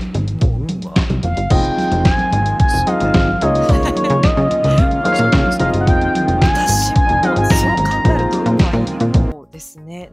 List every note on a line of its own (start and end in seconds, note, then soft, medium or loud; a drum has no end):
0.01 closed hi-hat soft
0.01 muted conga soft
0.01 high conga medium
0.14 0.37 G#1 medium
0.14 closed hi-hat medium
0.14 low conga medium
0.28 closed hi-hat soft
0.41 0.64 A#1 medium
0.41 kick loud
0.41 closed hi-hat medium
0.41 muted conga soft
0.55 muted conga soft
0.69 closed hi-hat medium
0.69 high conga medium
0.82 closed hi-hat soft
0.96 kick loud
0.96 snare loud
0.96 closed hi-hat medium
0.96 muted conga soft
1.10 1.21 C2 medium
1.10 closed hi-hat soft
1.10 muted conga soft
1.10 high conga medium
1.23 1.35 F1 loud
1.23 1.53 F5 medium
1.23 closed hi-hat medium
1.23 low conga medium
1.37 1.48 G1 medium
1.37 closed hi-hat medium
1.50 1.73 F1 loud
1.50 3.40 D#3 medium
1.50 3.40 F3 medium
1.50 3.40 G#3 medium
1.50 2.06 C4 medium
1.50 3.40 C4 medium
1.50 2.06 D#4 medium
1.50 8.01 F4 medium
1.50 2.06 F4 medium
1.50 2.07 G#4 medium
1.50 2.07 D#5 medium
1.50 2.05 G5 loud
1.50 kick loud
1.50 closed hi-hat medium
1.50 crash loud
1.50 muted conga soft
1.50 low conga medium
1.64 closed hi-hat soft
1.78 closed hi-hat medium
1.78 high conga medium
1.92 2.14 F1 loud
1.92 closed hi-hat soft
1.92 high conga medium
2.05 2.56 G#5 medium
2.05 kick loud
2.05 snare loud
2.05 closed hi-hat medium
2.19 closed hi-hat soft
2.19 muted conga soft
2.19 high conga medium
2.33 2.55 G#1 loud
2.33 closed hi-hat medium
2.33 low conga medium
2.46 closed hi-hat medium
2.59 2.89 G#5 loud
2.59 kick loud
2.59 closed hi-hat medium
2.59 muted conga soft
2.73 2.85 F1 medium
2.73 closed hi-hat soft
2.87 3.29 C4 medium
2.87 3.29 D#4 medium
2.87 3.29 F4 medium
2.87 3.29 G#4 medium
2.87 3.29 D#5 medium
2.87 3.43 F5 loud
2.87 closed hi-hat medium
2.87 high conga medium
3.00 3.12 G#1 loud
3.00 closed hi-hat medium
3.14 3.36 G#1 loud
3.14 kick loud
3.14 snare loud
3.14 closed hi-hat loud
3.28 high conga medium
3.41 3.64 C#2 loud
3.41 9.32 D#3 medium
3.41 8.01 G#3 medium
3.41 5.57 A#3 medium
3.41 4.29 A#3 medium
3.41 5.58 C#4 medium
3.41 4.29 D#4 medium
3.41 4.29 F4 medium
3.41 4.29 G#4 medium
3.41 4.29 C#5 medium
3.41 3.71 D#5 medium
3.41 closed hi-hat medium
3.41 low conga medium
3.55 closed hi-hat medium
3.69 3.91 C#2 loud
3.69 3.96 C#5 loud
3.69 kick loud
3.69 closed hi-hat medium
3.69 muted conga soft
3.69 low conga medium
3.82 closed hi-hat soft
3.82 muted conga soft
3.96 4.25 C#5 medium
3.96 closed hi-hat medium
3.96 high conga medium
4.10 4.21 C#3 loud
4.10 closed hi-hat medium
4.10 high conga medium
4.23 4.29 C#3 medium
4.23 4.80 D#5 medium
4.23 kick loud
4.23 snare loud
4.23 closed hi-hat medium
4.23 muted conga soft
4.37 4.48 C#3 loud
4.37 closed hi-hat soft
4.37 muted conga soft
4.37 high conga medium
4.51 closed hi-hat medium
4.51 low conga medium
4.64 4.79 C#2 medium
4.64 closed hi-hat medium
4.78 5.00 C#3 loud
4.78 5.04 F5 loud
4.78 kick loud
4.78 closed hi-hat medium
4.78 muted conga soft
4.91 closed hi-hat soft
4.91 muted conga soft
5.05 5.47 A#3 medium
5.05 5.47 D#4 medium
5.05 5.47 F4 medium
5.05 5.47 G#4 medium
5.05 5.12 C5 medium
5.05 5.56 F5 loud
5.05 closed hi-hat medium
5.05 high conga medium
5.12 5.50 C#5 medium
5.18 5.30 A#2 loud
5.18 closed hi-hat soft
5.32 5.44 C#3 loud
5.32 kick loud
5.32 snare loud
5.32 closed hi-hat medium
5.46 muted conga soft
5.46 high conga medium
5.59 5.71 F1 loud
5.59 8.03 F3 medium
5.59 6.47 C4 medium
5.59 9.32 C4 medium
5.59 6.47 D#4 medium
5.59 6.47 F4 medium
5.59 6.47 G#4 medium
5.59 6.47 D#5 medium
5.59 5.69 F5 loud
5.59 closed hi-hat medium
5.59 low conga medium
5.73 5.89 G1 medium
5.73 closed hi-hat medium
5.81 5.88 F#5 medium
5.87 6.09 F1 loud
5.87 6.42 G5 loud
5.87 kick loud
5.87 closed hi-hat medium
5.87 muted conga soft
5.87 low conga medium
6.01 closed hi-hat soft
6.01 muted conga soft
6.15 closed hi-hat medium
6.15 high conga medium
6.28 6.50 F1 loud
6.28 closed hi-hat soft
6.28 high conga medium
6.42 6.93 G#5 loud
6.42 kick loud
6.42 snare loud
6.42 closed hi-hat medium
6.55 closed hi-hat soft
6.55 high conga medium
6.69 6.91 G#1 loud
6.69 closed hi-hat medium
6.69 low conga medium
6.82 closed hi-hat medium
6.96 7.25 G#5 loud
6.96 kick loud
6.96 closed hi-hat medium
6.96 muted conga soft
7.09 7.21 F1 medium
7.09 closed hi-hat soft
7.09 muted conga soft
7.23 7.65 C4 medium
7.23 7.65 D#4 medium
7.23 7.65 F4 medium
7.23 7.65 G#4 medium
7.23 7.65 D#5 medium
7.23 7.37 F5 loud
7.23 closed hi-hat medium
7.23 high conga medium
7.36 7.48 G#1 medium
7.36 7.50 G#5 loud
7.36 closed hi-hat medium
7.50 7.73 G#1 loud
7.50 7.76 A#5 loud
7.50 kick loud
7.50 snare loud
7.50 closed hi-hat medium
7.64 muted conga soft
7.64 high conga medium
7.77 8.00 G#1 loud
7.77 8.56 A#5 loud
7.77 closed hi-hat medium
7.77 low conga medium
7.91 closed hi-hat medium
8.04 8.27 A#1 loud
8.04 9.32 G#3 medium
8.04 8.61 A#3 medium
8.04 9.32 A#3 medium
8.04 8.61 D#4 medium
8.04 8.61 F4 medium
8.04 9.32 F4 medium
8.04 8.61 G#4 medium
8.04 8.61 C5 medium
8.04 kick loud
8.04 closed hi-hat medium
8.04 muted conga soft
8.04 low conga medium
8.18 closed hi-hat soft
8.18 muted conga soft
8.32 closed hi-hat medium
8.32 high conga medium
8.46 8.57 A#2 loud
8.46 closed hi-hat soft
8.46 high conga medium
8.59 kick loud
8.59 snare loud
8.59 closed hi-hat medium
8.73 8.84 A#2 loud
8.73 closed hi-hat soft
8.73 muted conga soft
8.73 high conga medium
8.87 closed hi-hat medium
8.87 low conga medium
9.00 9.12 A#2 loud
9.00 closed hi-hat medium
9.14 9.25 A#1 loud
9.14 kick loud
9.14 closed hi-hat medium
9.14 muted conga soft